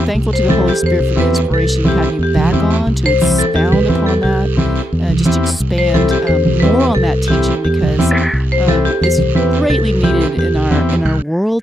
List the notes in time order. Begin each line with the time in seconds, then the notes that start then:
0.15 C2, long guiro
0.33 C5
0.48 C4 E4 G4 A4, high conga, short guiro
0.68 G4, short guiro
0.83 E2 C5, long guiro
1.00 C2
1.16 E2 C4 E4 G4, high conga, short guiro
1.20 B4
1.35 short guiro
1.51 C2 A4, long guiro
1.85 C4 E4 G4, high conga, short guiro
2.03 short guiro
2.19 E2, long guiro
2.23 G4
2.36 C2, high conga
2.52 E2 C4 E4 G4, high conga, short guiro
2.71 short guiro
2.87 C2, long guiro
3.06 C5
3.21 C4 E4 G4, high conga, short guiro
3.39 A4, short guiro
3.55 E2 G4, long guiro
3.72 C2 B4, high conga
3.89 E2 C4 E4 G4, high conga, short guiro
4.06 A4, short guiro
4.23 C2 G4, long guiro
4.57 C4 E4 G4, high conga, short guiro
4.76 short guiro
4.93 E2, long guiro
5.09 C2, high conga
5.25 E2 C4 E4 G4, high conga, short guiro
5.43 short guiro
5.60 C2, long guiro
5.78 C5
5.94 C4 E4 G4 A4, high conga, short guiro
6.11 G4, short guiro
6.27 E2 C5, long guiro
6.45 C2, high conga
6.60 E2 C4 E4 G4 B4, high conga, short guiro
6.80 short guiro
6.95 C2 A4, long guiro
7.28 C4 E4 G4, high conga, short guiro
7.48 short guiro
7.64 E2 G4, long guiro
7.82 C2, high conga
7.99 E2 C4 E4 G4, high conga, short guiro
8.17 short guiro
8.33 C2, long guiro
8.52 C5
8.67 C4 E4 G4 A4, high conga, short guiro
8.85 G4, short guiro
9.01 E2 C5, long guiro
9.18 C2, high conga
9.35 E2 C4 E4 G4 B4, high conga, short guiro
9.53 short guiro
9.70 C2 A4, long guiro
10.03 C4 E4 G4, high conga, short guiro
10.21 short guiro
10.37 E2 G4, long guiro
10.54 C2
10.71 E2 C4 E4 G4, high conga, short guiro
10.89 short guiro
11.05 C2, high timbale, long guiro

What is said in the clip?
thankful to the Holy Spirit for the inspiration to have you back on to expound upon that, uh, just expand um, more on that teaching because um, it's greatly needed in our in our world